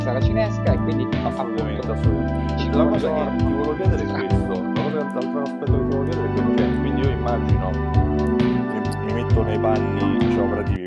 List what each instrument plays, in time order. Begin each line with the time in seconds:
Already playing: fingered electric bass A1, synth keys G3 A3 D4 E4, analog synth pad E4 D5 A5
0.01 closed hi-hat
0.22 kick, closed hi-hat
0.46 closed hi-hat
0.66 synth keys G3 A3 D4 E4, kick, closed hi-hat
0.92 closed hi-hat
1.13 fingered electric bass E2, snare, closed hi-hat
1.37 closed hi-hat
1.58 fingered electric bass D2, analog synth pad B4 G5, closed hi-hat
1.82 fingered electric bass D2, closed hi-hat
2.03 synth keys G3 B3 C4 E4, kick, closed hi-hat
2.28 closed hi-hat
2.49 closed hi-hat
2.72 synth keys G3 B3 C4 E4, closed hi-hat
2.94 fingered electric bass C2, snare, closed hi-hat
3.18 closed hi-hat
3.39 kick, closed hi-hat
3.64 closed hi-hat
3.85 fingered electric bass G2, kick, closed hi-hat
4.09 closed hi-hat
4.29 fingered electric bass G2, synth keys G3 B3 C4 E4, kick, closed hi-hat
4.55 muted fingered electric bass stroke, closed hi-hat
4.76 snare, closed hi-hat
5.01 closed hi-hat
5.21 closed hi-hat
5.46 closed hi-hat
5.67 fingered electric bass G1, analog synth pad G3 B4 F#5 A5, synth keys A3 B3 D4 F#4, kick, closed hi-hat
5.92 closed hi-hat
6.13 closed hi-hat
6.36 synth keys A3 B3 D4 F#4, closed hi-hat
6.58 fingered electric bass D2, snare, closed hi-hat
7.03 kick, closed hi-hat
7.28 closed hi-hat
7.49 kick, closed hi-hat
7.74 closed hi-hat
7.94 synth keys A3 B3 D4 F#4, kick, closed hi-hat
8.19 closed hi-hat
8.40 fingered electric bass B1, snare, closed hi-hat
8.85 fingered electric bass G1, analog synth pad B4 F5, closed hi-hat
9.10 fingered electric bass G1, closed hi-hat
9.30 synth keys A3 B3 D4 F4, kick, closed hi-hat
9.55 closed hi-hat
9.76 closed hi-hat
9.99 synth keys A3 B3 D4 F4, closed hi-hat
10.21 fingered electric bass F1, snare, closed hi-hat
10.67 kick, closed hi-hat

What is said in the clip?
saracinesca e quindi... Assolutamente, appunto, assolutamente. La cosa che ti volevo chiedere è questo, la cosa, l'altro aspetto che ti volevo chiedere è questo, cioè, quindi io immagino, mi, mi metto nei panni cioè, operativi,